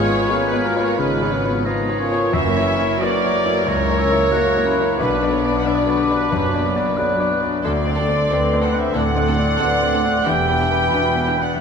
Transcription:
Already playing: G#1 G#2 G#3 B3 C#4 F4 G#4 B4 C#5 G#5 F6
0.05 B3 F4 C#5
0.11 F4
0.28 A#3 B3 C#4 F4 C#5 F6
0.46 B3 G#4 B4
0.53 B3 F4 C#5
0.63 G#3 F#4 A#4
0.76 B3 F4 C#5
0.82 B3 A#4 C#5
0.96 G#1 G#2 C#3 G#3 D#4 G#4 B4 B5
1.00 C#4 B4
1.16 F4
1.22 B3 F4 C#5
1.32 F#3 C#4
1.44 B3 F4 C#5
1.49 B3
1.64 F3 G#3 B3 D#4 F4 C#5 A#5 D#6
1.83 B3
1.88 B3 F4 C#5
1.97 C#4 F4 A#4 C#5 G#5
2.01 C#5
2.11 B3 F4 C#5
2.16 F4
2.32 F#1 F#2 E3 F#3 F#4 A#4 C#5 E5 A#5 C#6
2.49 A#3
2.56 A#3 E4 C#5
2.66 C#4 E4 B5
2.78 A#3 E4 C#5
2.84 E4
2.97 F#3 C#4 F#4 D5 A#5
3.02 A#3 E4 B4 C#5
3.16 A#3
3.23 A#3 E4 C#5
3.33 F#3
3.45 A#3 E4 C#5
3.50 A#3
3.63 C#2 C#4 A#4 C#5 C#6
3.68 C#2 A#4 C#5 A#5
3.84 E4
3.90 A#3 E4 C#5
3.96 C#4 A#4 E6
4.11 A#3 E4 C#5
4.31 F#3 A#3 F#4 C#5 A#5 F#6
4.35 E4
4.48 A#3
4.56 A#3 E4 C#5
4.64 C#4 E4 B5
4.80 A#3 E4 C#5
4.97 B1 B2 D3 B3 D4 F#4 B4 B5 D6
5.13 F#3
5.22 B3 D4 D5
5.29 B3 A4 C#5
5.43 B3 D4 B4 D5
5.48 D4
5.57 D5 F#5
5.64 B3 D4 C#5 D5 E5 D6
5.75 B4 D5
5.80 F#3 C#5
5.86 B3 D4 A4 C#5 D5
5.96 D3 G4 B4
6.10 F#3 B3 D4 D5
6.30 F#1 F#2 F#3 B3
6.48 D4
6.54 B3 D4 D5
6.65 B3
6.75 B3 D4 D5
6.80 F#3
6.97 D3 F#3 B3 D4 D5 B5 F#6
7.16 F#3 B3
7.20 D4 D5
7.32 B3 E4
7.42 B3 D4 D5
7.48 D4
7.63 D2 D3 C4 D4 F#4 A4 D5 C6 D6
7.87 C4 D4 D5
7.95 C4 D4 A4
8.01 A4
8.08 C4 D4 D5
8.29 D2 C4 D4 A4 B4 D5
8.53 C4 D4 D5
8.62 C4 D4 A4 D5 F#5
8.73 C4 D4 D5
8.78 C5 E5
8.94 D2 A2 D3 C4 D4 A4 D5 F#5 C6 D6
8.98 A4
9.15 C4 D4 D5
9.27 C4 D4 F#4 A4
9.38 C4 D4 D5
9.58 D2 C4 D4 A4 B4 D5
9.82 C4 D4 D5
9.93 C4 D4 A4
10.05 C4 D4 D5
10.24 E1 E2 E3 B3 D4 G4 G5 B5 D6
10.28 E5
10.49 B3 D4 B4
10.59 B3 D4 G4
10.71 B3 D4 B4
10.90 E2 B3 F#4 G4
10.94 E1 B3 D4 B4
11.14 B3 D4 B4
11.26 B3 D4 E4 G4
11.38 B3 D4 B4
11.42 D5 F#5
11.57 E5

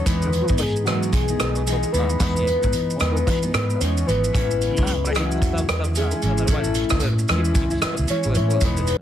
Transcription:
0.06 E2 E3 G#3 B3 D#4 B4, kick, closed hi-hat, shaker
0.22 shaker
0.33 closed hi-hat, shaker
0.48 G#2 G#3 B3 D#4, kick, shaker
0.58 G#4, closed hi-hat, shaker
0.76 shaker
0.85 E3 G#3 B3 D#4 F#4, cross-stick, closed hi-hat, shaker
1.03 shaker
1.12 B1 G#4, kick, closed hi-hat, shaker
1.28 G#3 B3 D#4, shaker
1.40 B1, cross-stick, closed hi-hat, shaker
1.55 shaker
1.66 E3 G#3 B3 D#4 G#4, closed hi-hat, shaker
1.83 shaker
1.92 D#2 E3 G#3 B3 D#4 B4, closed hi-hat, shaker
2.10 shaker
2.18 E2 E3 G#3 B3 D#4, kick, closed hi-hat, shaker
2.36 shaker
2.47 closed hi-hat, shaker
2.61 G#2 G#3 B3 D#4, kick, shaker
2.73 E3, closed hi-hat, shaker
2.90 shaker
3.00 E2 E3 G#3 B3 D#4 B4, cross-stick, closed hi-hat, shaker
3.17 shaker
3.27 E3, kick, closed hi-hat, shaker
3.42 G#3 B3 D#4, shaker
3.54 G#2 B4, cross-stick, closed hi-hat, shaker
3.70 shaker
3.80 E2 E3 G#3 B3 D#4 C#5, closed hi-hat, shaker
3.97 shaker
4.06 G#1 E3 G#3 B3 D#4 B4, closed hi-hat, shaker
4.24 shaker
4.33 A1 A2 E3 G#3 C#4 E4, kick, closed hi-hat, shaker
4.51 shaker
4.61 closed hi-hat, shaker
4.76 C#2 G#3 C#4 E4, kick, shaker
4.87 closed hi-hat, shaker
5.05 shaker
5.10 E3 G#3 G#4
5.15 C#4 E4 F#4, cross-stick, closed hi-hat, shaker
5.31 shaker
5.42 E2, kick, closed hi-hat, shaker
5.56 G#3 C#4 E4, shaker
5.69 E2, cross-stick, closed hi-hat, shaker
5.84 shaker
5.95 E3 G#3 C#4 E4 G#4, closed hi-hat, shaker
6.11 shaker
6.22 G#1 E3 G#3 C#4 E4, closed hi-hat, shaker
6.38 shaker
6.48 A1 A2 E3 C#4 E4 A4, kick, closed hi-hat, shaker
6.64 shaker
6.74 closed hi-hat, shaker
6.89 C#2 G#3 C#4 E4, kick, cross-stick, shaker
7.00 A2, closed hi-hat, shaker
7.19 shaker
7.28 E2 E3 G#3 C#4 E4, cross-stick, closed hi-hat, shaker
7.45 shaker
7.55 C#2, kick, closed hi-hat, shaker
7.70 G#3 C#4 E4, shaker
7.82 muted fingered electric bass stroke, cross-stick, closed hi-hat, shaker
7.97 C#2, shaker
8.08 E3 G#3 C#4 E4 C#5, muted fingered electric bass stroke, closed hi-hat, shaker
8.23 A1, shaker
8.34 A2 E3 G#3 C#4 E4 C#5, closed hi-hat, shaker
8.50 shaker
8.61 E1 E3 G#3 B3 D#4 B4, kick, closed hi-hat, shaker
8.77 shaker
8.87 closed hi-hat, shaker

